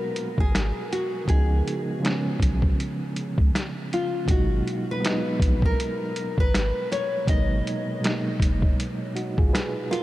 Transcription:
Already playing: reed electric piano B2 F#3 G#3 A#3 B3 D#4 F#4, nylon-string guitar A#4
0.16 closed hi-hat
0.38 sub bass G#1, nylon-string guitar G#4, kick
0.55 finger snap, snare, closed hi-hat
0.92 nylon-string guitar F#4, closed hi-hat
1.25 sub bass C#2, reed electric piano C#3 F3 G#3, kick, closed hi-hat
1.29 reed electric piano B3 D#4, nylon-string guitar G#4
1.68 closed hi-hat
1.99 reed electric piano C#3 F3 G#3
2.04 reed electric piano B3 C#4, finger snap, snare, closed hi-hat
2.40 sub bass B1, kick, closed hi-hat
2.62 kick
2.80 closed hi-hat
3.16 closed hi-hat
3.38 sub bass C#2, kick
3.55 finger snap, snare, closed hi-hat
3.93 nylon-string guitar F4, closed hi-hat
4.25 sub bass G#1, reed electric piano B2 F#3 G#3, kick, closed hi-hat
4.29 reed electric piano A#3 D#4, nylon-string guitar F#4
4.68 closed hi-hat
4.91 nylon-string guitar B4
5.00 reed electric piano F#3 G#3 B3
5.05 reed electric piano D#4, finger snap, snare, closed hi-hat
5.40 sub bass A#1, kick, closed hi-hat
5.62 nylon-string guitar A#4, kick
5.80 closed hi-hat
6.16 closed hi-hat
6.38 sub bass G#1, nylon-string guitar B4, kick
6.54 finger snap, snare, closed hi-hat
6.92 nylon-string guitar C#5, closed hi-hat
7.25 sub bass G#1, reed electric piano B2 F#3 G#3, kick, closed hi-hat
7.29 reed electric piano A#3 D#4, nylon-string guitar D#5
7.67 closed hi-hat
8.00 reed electric piano B2 F#3 G#3
8.04 reed electric piano A#3 D#4, finger snap, snare, closed hi-hat
8.40 sub bass F#1, kick, closed hi-hat
8.62 kick
8.80 closed hi-hat
9.16 reed electric piano D#4 F#4, closed hi-hat
9.38 sub bass G#1, reed electric piano F4 G#4, kick
9.53 reed electric piano G#4 B4, finger snap, snare, closed hi-hat
9.91 nylon-string guitar F4, reed electric piano F#4 A#4, closed hi-hat

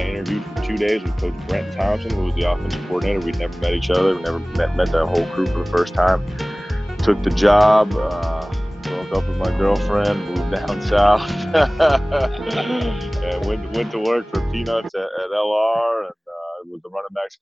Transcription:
Already playing: upright bass F#1, upright piano F3 A#3 D#4 F4
0.15 upright bass G#1, high conga, shaker
0.26 snare, closed hi-hat, shaker
0.46 high conga, shaker
0.56 upright bass A#1, upright piano A#3 D#4 F4 F#4, kick, closed hi-hat, low conga, shaker
0.77 closed hi-hat, shaker
0.88 closed hi-hat, shaker
1.06 kick, closed hi-hat, high conga, shaker
1.18 upright bass C#2, kick, closed hi-hat, shaker
1.38 snare, high conga, shaker
1.49 upright bass F#2, snare, closed hi-hat, shaker
1.54 alto saxophone C#5
1.69 high conga, shaker
1.75 alto saxophone C5
1.81 upright bass F#1, kick, open hi-hat, low conga, shaker
1.94 alto saxophone A#4
2.00 shaker
2.09 upright bass F1, upright piano F3 A#3 D#4 G#4, kick, closed hi-hat, shaker
2.15 alto saxophone G#4
2.30 shaker
2.41 upright piano D#3 A#3 D#4 G#4, kick, closed hi-hat, low conga, shaker
2.55 alto saxophone F#4
2.60 upright bass F#1, high conga, shaker
2.70 snare, closed hi-hat, shaker
2.92 alto saxophone F4, high conga, shaker
3.01 upright bass G#1, upright piano F3 A#3 D#4 G#4, kick, closed hi-hat, low conga, shaker
3.22 closed hi-hat, shaker
3.33 kick, closed hi-hat, shaker
3.52 closed hi-hat, high conga, shaker
3.63 upright bass C2, kick, closed hi-hat, shaker
3.83 high conga, shaker
3.94 alto saxophone A#4, snare, closed hi-hat, shaker
4.13 high conga, shaker
4.25 upright bass E1, alto saxophone G#4, closed hi-hat, low conga, shaker
4.44 alto saxophone F#4, shaker
4.54 upright bass F1, upright piano F3 A#3 D#4 F4, kick, closed hi-hat, shaker
4.59 alto saxophone F4
4.75 shaker
4.84 upright piano F3 A#3 D#4 F4, closed hi-hat, low conga, shaker
4.89 alto saxophone G#4
5.05 upright bass F#1, alto saxophone C5, high conga, shaker
5.15 snare, closed hi-hat, shaker
5.35 high conga, shaker
5.45 upright bass G#1, upright piano F3 A#3 D#4 G4, kick, closed hi-hat, low conga, shaker
5.54 upright piano G#4
5.65 closed hi-hat, shaker
5.77 closed hi-hat, shaker
5.95 kick, closed hi-hat, high conga, shaker
6.07 upright bass C2, kick, closed hi-hat, shaker
6.27 snare, high conga, shaker
6.39 alto saxophone A#4, snare, closed hi-hat, shaker
6.57 high conga, shaker
6.70 upright bass F1, alto saxophone G#4, kick, closed hi-hat, low conga, shaker
6.88 alto saxophone F#4, shaker
6.98 upright bass F#1, upright piano F3 A#3 D#4 G#4, alto saxophone F4, kick, closed hi-hat, shaker
7.19 shaker
7.28 upright piano F3 A#3 D#4 G#4, alto saxophone F#4, kick, closed hi-hat, low conga, shaker
7.48 upright bass G#1, alto saxophone G#4, high conga, shaker
7.60 snare, closed hi-hat, shaker
7.80 high conga, shaker
7.90 upright bass A#1, upright piano F3 A#3 D#4 A4, kick, closed hi-hat, low conga, shaker
7.99 upright piano A#4
8.11 closed hi-hat, shaker
8.23 kick, closed hi-hat, shaker
8.41 closed hi-hat, high conga, shaker
8.52 upright bass C#2, kick, closed hi-hat, shaker
8.71 high conga, shaker
8.84 alto saxophone A#4, snare, closed hi-hat, shaker
9.02 high conga, shaker
9.14 upright bass F1, alto saxophone C5, closed hi-hat, low conga, shaker
9.33 shaker
9.43 upright bass F#1, upright piano F3 A#3 D#4 F4, kick, closed hi-hat, shaker
9.47 alto saxophone C#5
9.64 shaker
9.74 upright piano F3 A3 D#4 G#4, closed hi-hat, low conga, shaker
9.79 upright piano A#3, alto saxophone C5
9.94 upright bass G#1, high conga, shaker
10.05 snare, closed hi-hat, shaker
10.09 alto saxophone A#4
10.25 high conga, shaker
10.34 upright bass A#1, upright piano C#3 A#3 D#4 F5, kick, closed hi-hat, low conga, shaker
10.39 alto saxophone G#4
10.55 closed hi-hat, shaker
10.67 upright bass C#2, alto saxophone F#4, closed hi-hat, shaker
10.85 kick, closed hi-hat, high conga, shaker
10.97 upright bass F2, kick, closed hi-hat, shaker
11.01 alto saxophone F4
11.16 snare, high conga, shaker
11.28 upright bass F#2, snare, closed hi-hat, shaker
11.47 high conga, shaker
11.59 upright bass C#2, kick, open hi-hat, low conga, shaker
11.63 alto saxophone F#4
11.78 shaker
11.88 upright bass F1, upright piano F3 A#3 D#4 G#4, alto saxophone G#4, kick, closed hi-hat
12.20 kick, closed hi-hat
12.38 upright piano F3 A#3 D#4 F4, alto saxophone A#4
12.51 snare, closed hi-hat
12.68 upright piano F3 A#3 D#4 G#4
12.81 upright bass C2, alto saxophone G#4, kick, closed hi-hat
13.01 closed hi-hat
13.13 alto saxophone G#4, kick, closed hi-hat
13.32 closed hi-hat
13.43 alto saxophone F4, kick, closed hi-hat
13.65 alto saxophone F4
13.74 snare, closed hi-hat
14.05 closed hi-hat
14.33 upright bass F1, upright piano F3 A#3 D#4 G#4, kick, closed hi-hat
14.66 closed hi-hat
14.84 upright piano F3 A#3 D#4 G#4

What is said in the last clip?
I interviewed for two days with Coach Brent Thompson, who was the offensive coordinator. We'd never met each other. We never met, met that whole crew for the first time. Took the job. Uh, broke up with my girlfriend, moved down south, and went went to work for Peanuts at, at LR, and uh, was the running backs